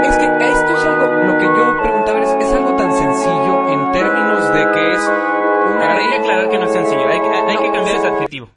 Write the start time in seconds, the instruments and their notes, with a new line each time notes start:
Already playing: bassoon B2, flute G#5
0.05 french horn D#3, clarinet D#4, oboe B4
0.41 flute B5
0.74 bassoon B2, flute D#6
1.09 french horn D#3, clarinet D#4, oboe B4
1.44 flute C#6
1.79 bassoon A2, flute A5
2.13 french horn F#3, clarinet C#4, oboe C#5, flute G#5
2.48 flute F#5
2.85 bassoon A2, flute A5
3.21 french horn F#3, clarinet C#4, oboe C#5, flute G#5
3.61 flute F#5
3.99 bassoon G#2, french horn G#3, clarinet E4, oboe B4, flute E6
4.35 french horn G#3, clarinet E4, oboe B4
4.71 flute D#6
5.07 bassoon G#2, flute C#6
5.41 french horn G#3, clarinet E4, oboe B4
5.76 flute B5
6.12 bassoon A2, flute A5
6.48 french horn G#3, clarinet E4, oboe C#5, flute F#5
6.84 flute E5
7.22 bassoon A2, flute A5
7.57 french horn G#3, clarinet E4, oboe C#5, flute G#5
7.93 flute F#5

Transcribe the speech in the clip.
Es que esto es algo, lo que yo preguntaba es, es algo tan sencillo en términos de que es una A ver, ley... hay que aclarar que no es sencillo, hay, No, que cambiar se- ese adjetivo.